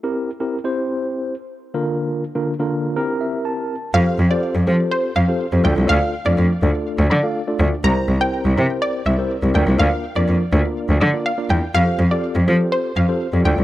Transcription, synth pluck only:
\new Staff \with { instrumentName = "Synth pluck" } { \time 4/4 \key f \major \tempo 4 = 123 r1 | r1 | f''8 r16 d''8. r8 c''8 f''16 r8. g''16 r16 | f''8 r16 d''8. r4 d''8 r4 |
bes''8 r16 g''8. r8 d''8 e''16 r8. g''16 r16 | f''8 r16 d''8. r4 d''8 f''16 r16 g''16 r16 | f''8 r16 d''8. r8 c''8 f''16 r8. g''16 r16 | }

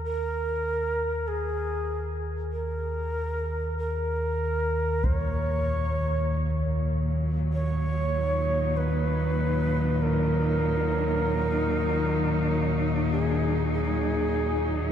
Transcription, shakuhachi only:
\new Staff \with { instrumentName = "Shakuhachi" } { \time 4/4 \key ees \minor \tempo 4 = 48 bes'4 aes'4 bes'4 bes'4 | des''4. r8 des''4 ces''4 | bes'2~ bes'8 aes'8 aes'4 | }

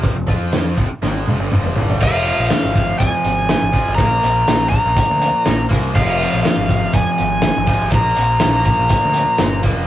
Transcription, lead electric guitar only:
\new Staff \with { instrumentName = "Lead electric guitar" } { \time 4/4 \key f \dorian \tempo 4 = 122 r1 | f''2 aes''2 | bes''4. bes''2 r8 | f''2 aes''2 |
bes''4. bes''2 r8 | }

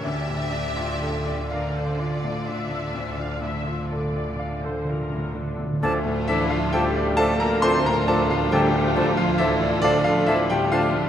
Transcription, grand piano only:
\new Staff \with { instrumentName = "Grand piano" } { \time 12/8 \key d \minor \tempo 4. = 44 << { r1. | r8 <e' e''>16 <f' f''>16 <g' g''>8 <a' a''>16 <bes' bes''>16 <c'' c'''>16 <bes' bes''>16 <a' a''>16 <f' f''>16 <g' g''>8. <f' f''>16 <e' e''>8 <d' d''>16 <f' f''>16 <e' e''>16 <g' g''>16 <f' f''>8 | } \\ { d,16 a,16 d'16 f'16 a'16 d''16 f''16 a'16 f'16 a,16 d'16 a,16 d,16 d'16 a,16 f'16 a'16 d''16 f''16 a'16 f'16 a,16 d'16 a,16 | d,16 a,16 d'8 a'16 d''16 f''16 a'16 f'16 a,16 d'16 a,16 d,16 d'16 a,8 a'16 d''16 f''16 a'16 f'16 a,16 d'16 a,16 | } >> }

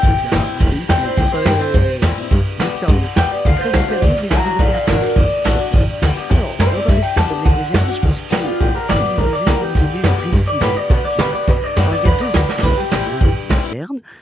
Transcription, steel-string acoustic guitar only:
\new Staff \with { instrumentName = "Steel-string acoustic guitar" } { \time 4/4 \key g \major \tempo 4 = 210 << { r4 <e g c' e'>8 <c' e'>8 r4 <e g c' e'>8 <c' e'>8 | r4 <e g c' e'>8 <c' e'>8 r4 <e g c' e'>8 <c' e'>8 | r4 <d g b g'>8 <b g'>8 r4 <d g b g'>8 <b g'>8 | r4 <d a d' fis'>8 <d' fis'>8 r4 <d a d' fis'>8 <d' fis'>8 |
r4 <d a d' fis'>8 <d' fis'>8 r4 <d a d' fis'>8 <d' fis'>8 | r4 <d g b g'>8 <b g'>8 r4 <e g c' e'>8 <c' e'>8 | r4 <d g b g'>8 <b g'>8 r4 <d a d' fis'>8 <d' fis'>8 | r4 <d g b g'>8 <b g'>8 r4 <d g b g'>8 <b g'>8 |
r4 <d g b g'>8 <b g'>8 r4 <d g b g'>8 <b g'>8 | r4 <d g b g'>8 g'8 r4 <d g b g'>8 <b g'>8 | r4 <d g b g'>8 <b g'>8 r4 <d g b g'>8 <b g'>8 | r4 <e g c' e'>8 <c' e'>8 r4 <e g c' e'>8 <c' e'>8 | } \\ { c2 g,2 | c2 g,2 | g,2 d2 | d2 a,2 |
d2 a,2 | g,2 c2 | g,2 d2 | g,2 d2 |
g,2 d2 | g,2 d2 | g,2 d2 | c2 g,2 | } >> }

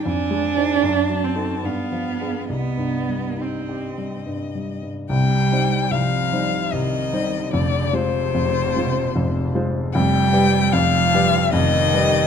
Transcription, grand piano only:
\new Staff \with { instrumentName = "Grand piano" } { \clef bass \time 3/4 \key c \minor \tempo 4 = 74 \tuplet 3/2 { f,8 aes8 <ees' c''>8 fis,8 fis8 <dis' a'>8 g,8 f8 <d' aes'>8 } | \tuplet 3/2 { c,8 g,8 g8 ees'8 g'8 g8 g,8 g8 g,8 } | <c, c>8 <g ees' c''>8 <c, c>8 <g ees' c''>8 <c, c>8 <g ees' c''>8 | <f,, f,>8 <aes f' c''>8 <f,, f,>8 <aes f' c''>8 <f,, f,>8 <aes f' c''>8 |
<f,, f,>8 <g g' b'>8 <f,, f,>8 <g g' b'>8 <f,, f,>8 <g g' b'>8 | }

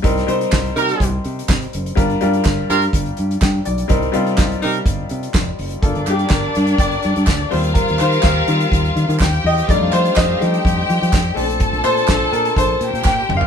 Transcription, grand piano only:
\new Staff \with { instrumentName = "Grand piano" } { \time 4/4 \key g \minor \tempo 4 = 124 << { r1 | r2. g''8 d''8~ | d''8 r2. r8 | r8 g'8 bes'4 d''8 r4 c''8 |
bes'8 c''8 f''4 r4. ees''8 | d''8 c''8 ees''4 r2 | r8 c''4 bes'8 c''8 r8 \tuplet 3/2 { g''4 f''8 } | } \\ { <g c' ees' bes'>8 <g c' ees' c''>4. r2 | <g d' f' bes'>8 <g d' f' bes'>4. r2 | <g c' ees' bes'>8 <g c' ees' f'>4. r2 | <bes f' a'>4. r2 <g c' f'>8~ |
<g c' f'>4 r8 <g c' f'>8 r2 | <g a d' ees'>8 r4 <g a d' ees'>8 r4. <a c' d'>8~ | <a c' d'>2.~ <a c' d'>8 r8 | } >> }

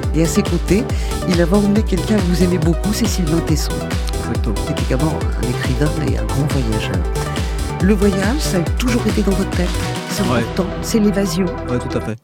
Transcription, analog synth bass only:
\new Staff \with { instrumentName = "Analog synth bass" } { \clef bass \time 4/4 \key e \minor \tempo 4 = 139 r8 d,16 d,16 r8 d,,16 d,16 r8 d,,16 d,16 r8 d,16 d,16 | r8 b,,16 b,,16 r8 fis,,16 b,,16 r8 b,,16 b,,16 r8 b,,16 fis,,16 | r8 e,16 e,16 r8 e,,16 e,16 r8 e,,16 e,16 r8 e,16 e,16 | r8 c,16 c,16 r8 g,,16 c,16 r8 g,,16 c,16 r8 c,16 c,16 |
r8 d,16 d,16 r8 d,,16 d,16 r8 d,,16 d,16 r8 d,16 d,16 | r8 b,,16 b,,16 r8 fis,,16 b,,16 r8 fis,,16 b,,16 r8 b,,16 fis,,16 | e,1 | }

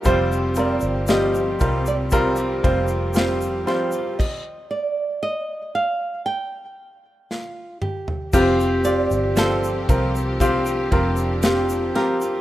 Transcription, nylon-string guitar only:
\new Staff \with { instrumentName = "Nylon-string guitar" } { \time 4/4 \key f \mixolydian \tempo 4 = 58 c''8 d''8 ees''8. d''16 c''4. c''8 | ees''8 d''8 ees''8 f''8 g''4 f'8 g'8 | c''8 d''8 c''4 c''4 g'8 bes'8 | }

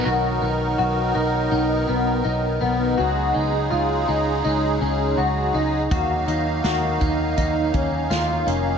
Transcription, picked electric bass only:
\new Staff \with { instrumentName = "Picked electric bass" } { \clef bass \time 4/4 \key b \lydian \tempo 4 = 82 b,,8 b,,8 b,,8 b,,8 b,,8 b,,8 b,,8 b,,8 | cis,8 cis,8 cis,8 cis,8 cis,8 cis,8 cis,8 cis,8 | dis,8 dis,8 dis,8 dis,8 dis,8 dis,8 dis,8 eis,,8 | }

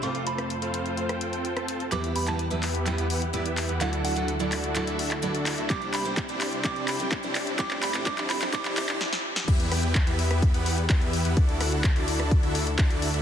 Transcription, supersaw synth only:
\new Staff \with { instrumentName = "Supersaw synth" } { \time 4/4 \key e \minor \tempo 4 = 127 <c' f' a' c'' f''>8 <c' f' a' c'' a''>8 r16 <c' f' a' c'' f''>4 <c' f' a' c'' g''>16 <c' f' a' c'' g''>8. <c' f' a' c'' a''>16 <c' f' a' c'' a''>16 r16 | <b e' g' b' e''>8 <b e' g' b' g''>8 r16 <b e' g' b' e''>4 <b e' g' b' fis''>8 r16 <b e' g' b' e''>8. <b e' g' b' fis''>16 | <d' e' fis' a' d''>8 <d' e' fis' a' fis''>8 r16 <d' e' fis' a' d''>4 <d' e' fis' a' e''>8 r16 <d' e' fis' a' d''>8. <d' e' fis' a' e''>16 | r8 <d' e' g' c'' g''>8 r16 <d' e' g' c'' d''>8. g'8 <d' e' g' c'' g''>8 r16 <d' e' g' c'' d''>8. |
<e' g'>8 <d' e' g' c'' g''>8 <d' e' g' c'' d''>8 <d' e' g' c'' g''>8 <d' e' g' c''>8 <d' e' g' c'' d''>8 r4 | <b e' g' b' e''>8 <b e' g' b' g''>8 r16 <b e' g' b' e''>4 <b e' g' b' fis''>8 r16 <b e' g' b' e''>8. <b e' g' b' fis''>16 | <d' e' fis' a' d''>8 <d' e' fis' a' fis''>8 r16 <d' e' fis' a' d''>4 <d' e' fis' a' e''>8 r16 <d' e' d''>8. <d' e' fis' a' e''>16 | }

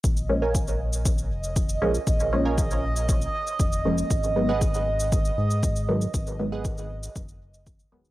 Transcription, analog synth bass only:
\new Staff \with { instrumentName = "Analog synth bass" } { \clef bass \time 4/4 \key bes \phrygian \tempo 4 = 118 bes,,2~ bes,,8 f,,4 bes,,8 | bes,,2~ bes,,8 r8 f,,4 | aes,,2~ aes,,8 aes,4. | aes,,2 ges,,4. ees,,8 | }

